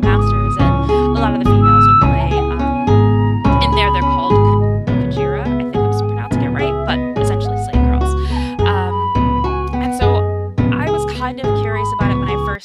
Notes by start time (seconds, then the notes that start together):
Already playing: C#3 B3 E4
0.02 G#1 G#4 C#6, frame drum
0.19 D#6
0.59 C#2 C#4 C#6, frame drum
0.88 G#4, frame drum
1.16 C#4, frame drum
1.45 G#1 G#4 D#6, frame drum
1.61 E6
2.01 C#2 C#4 G#5, frame drum
2.20 G#5 A#5
2.31 G#4, frame drum
2.37 F#5 G#5
2.59 C#4 G#5, frame drum
2.87 G#1 G#4 A#5, frame drum
3.44 C#2 C#4 C#6, frame drum
3.49 B5
3.72 G#4
4.02 C#4
4.30 G#1 G#4, frame drum
4.60 D#5
4.87 C#2 B3 C#5, frame drum
5.17 G#4
5.45 B3 E5
5.74 G#1 G#4 F#5, frame drum
6.03 G#5
6.31 C#2 B3, frame drum
6.59 G#4 E5
6.88 B3 D#5
7.16 G#1 G#4 C#5, frame drum
7.45 F#5
7.73 C#2 B3 F#5, frame drum
8.01 F#4
8.30 B3 A#5
8.36 G#5
8.59 F#2 G#4 A#5, frame drum
8.89 B5
9.15 C#2 B3, frame drum
9.44 F#4 G#5, frame drum
9.73 B3 F#5, frame drum
10.01 F#2 G#4 D#5, frame drum
10.58 C#2 B3, frame drum
10.87 G#4
11.15 B3
11.43 G#1 G#4, frame drum
11.71 C#6
11.75 B5
12.00 C#2 B3 C#6, frame drum
12.28 G#4